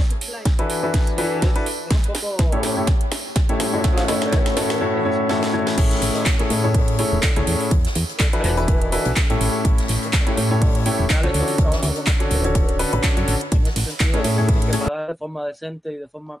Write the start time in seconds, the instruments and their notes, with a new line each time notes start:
0.10 closed hi-hat
0.21 open hi-hat
0.45 kick, snare, closed hi-hat
0.59 grand piano E3 D4 E4 F#4 A4 B4, closed hi-hat
0.70 open hi-hat
0.83 grand piano E3 D4 E4 F#4 A4 B4
0.94 kick, snare, closed hi-hat
1.07 closed hi-hat
1.18 grand piano E3 D4 E4 F#4 A4 B4, open hi-hat
1.42 kick, snare, closed hi-hat
1.56 grand piano D4 E4 F#4 A4 B4, closed hi-hat
1.66 open hi-hat
1.91 kick, snare, closed hi-hat
2.04 closed hi-hat
2.15 snare, open hi-hat
2.39 kick, snare, closed hi-hat
2.52 grand piano A2 C#4 E4 G4 A4 C#5, closed hi-hat
2.63 snare, open hi-hat
2.77 grand piano A2 C#4 E4 G4 A4 C#5
2.87 kick, snare, closed hi-hat
3.01 closed hi-hat
3.12 snare, open hi-hat
3.36 kick, snare, closed hi-hat
3.49 grand piano A2 C#4 E4 G4 A4 C#5, closed hi-hat
3.60 snare, open hi-hat
3.73 grand piano A2 C#4 E4 F#4 A4 C#5
3.84 grand piano C#4 E4 F#4 A4 C#5, kick, snare, closed hi-hat
3.98 snare, closed hi-hat
4.08 grand piano A2 C#4 E4 F#4 A4 C#5, snare, open hi-hat
4.22 snare, closed hi-hat
4.32 grand piano A2 C#4 E4 F#4 A4 C#5, kick, snare, closed hi-hat
4.46 snare, closed hi-hat
4.57 grand piano A2 C#4 E4 F#4 A4 C#5, snare, open hi-hat
4.70 snare
4.81 grand piano A2 C#4 E4 F#4 A4 C#5
5.05 grand piano A2 C#4 E4 F#4 A4 C#5
5.29 grand piano A2 C#4 E4 F#4 A4 C#5, snare
5.43 snare
5.54 grand piano A2 C#4 E4 F#4 A4 C#5
5.67 snare
5.77 fm bass A1, grand piano A2 C#4 E4 G#4 A4 C#5, kick, closed hi-hat, crash
5.91 snare, closed hi-hat
6.02 fm bass A1, snare, closed hi-hat, open hi-hat
6.15 closed hi-hat
6.26 kick, snare, clap, closed hi-hat
6.39 grand piano A2 C#4 E4 G#4 A4 C#5, closed hi-hat
6.50 fm bass A2, closed hi-hat, open hi-hat
6.64 grand piano A2 C#4 E4 G#4 A4 C#5
6.74 kick, closed hi-hat, open hi-hat
6.88 closed hi-hat
6.98 grand piano A2 C#4 E4 G#4 A4 C#5, closed hi-hat, open hi-hat
7.12 fm bass E1
7.22 kick, snare, clap, closed hi-hat
7.36 fm bass C#2, grand piano A2 C#4 E4 G#4 A4 C#5, closed hi-hat
7.47 fm bass E2, closed hi-hat, open hi-hat
7.61 open hi-hat
7.71 fm bass E2, kick, closed hi-hat
7.85 snare, closed hi-hat
7.95 fm bass E2, closed hi-hat, open hi-hat
8.09 closed hi-hat
8.20 kick, snare, clap, closed hi-hat
8.33 grand piano E3 D4 E4 F#4 A4 B4, closed hi-hat
8.44 fm bass E1, closed hi-hat, open hi-hat
8.57 grand piano E3 D4 E4 F#4 A4 B4, closed hi-hat
8.68 kick, closed hi-hat
8.82 closed hi-hat
8.92 grand piano E3 D4 E4 F#4 A4 B4, closed hi-hat, open hi-hat
9.05 fm bass B1, closed hi-hat
9.16 kick, snare, clap, closed hi-hat
9.30 grand piano A2 C#4 E4 G4 A4 C#5, fm bass A2, closed hi-hat
9.41 fm bass A1, closed hi-hat, open hi-hat
9.65 fm bass A1, kick, closed hi-hat
9.78 snare, closed hi-hat
9.88 fm bass A1, snare, closed hi-hat, open hi-hat
10.03 closed hi-hat
10.13 kick, snare, clap, closed hi-hat
10.27 grand piano A2 C#4 E4 G4 A4 C#5, closed hi-hat
10.37 fm bass A2, closed hi-hat, open hi-hat
10.51 grand piano A2 C#4 E4 G4 A4 C#5
10.62 kick, closed hi-hat, open hi-hat
10.75 closed hi-hat
10.86 grand piano A2 C#4 E4 G4 A4 C#5, closed hi-hat, open hi-hat
10.99 fm bass E1
11.10 kick, snare, clap, closed hi-hat
11.23 fm bass C#2, grand piano D3 C#4 D4 F#4 A4 C#5, closed hi-hat
11.34 fm bass D2, closed hi-hat, open hi-hat
11.48 open hi-hat
11.58 fm bass D2, kick, closed hi-hat
11.72 snare, closed hi-hat
11.83 fm bass D2, closed hi-hat, open hi-hat
11.96 closed hi-hat
12.07 kick, snare, clap, closed hi-hat
12.20 grand piano D3 C#4 D4 F#4 A4 C#5, closed hi-hat
12.30 fm bass D1, closed hi-hat, open hi-hat
12.44 grand piano D3 C#4 D4 F#4 A4 C#5, closed hi-hat
12.55 kick, closed hi-hat
12.69 closed hi-hat
12.79 grand piano D3 C#4 D4 F#4 A4 B4, closed hi-hat, open hi-hat
12.93 fm bass A1, grand piano D3 C#4 D4 F#4 A4 B4, closed hi-hat
13.03 grand piano D3 C#4 D4 F#4 A4 C#5, kick, snare, clap, closed hi-hat
13.17 fm bass F#2, grand piano D3 C#4 D4 F#4 A4 C#5, closed hi-hat
13.28 fm bass A1, closed hi-hat, open hi-hat
13.41 closed hi-hat
13.51 fm bass A1, kick, closed hi-hat
13.65 snare, closed hi-hat
13.75 fm bass A1, snare, closed hi-hat, open hi-hat, ride
13.90 closed hi-hat
14.00 kick, snare, clap, closed hi-hat
14.14 grand piano A2 C#4 E4 G#4 A4 C#5, closed hi-hat
14.24 fm bass A2, closed hi-hat, open hi-hat, ride
14.38 grand piano A2 C#4 E4 G#4 A4 C#5
14.48 kick, closed hi-hat, open hi-hat
14.62 closed hi-hat
14.73 grand piano A2 C#4 E4 G#4 A4 C#5, closed hi-hat, open hi-hat, ride